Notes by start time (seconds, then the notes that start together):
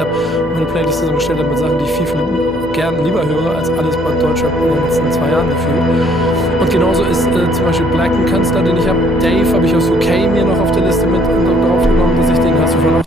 Already playing: A1 E2 B3 E4 A4 B4 D5
7.69 E5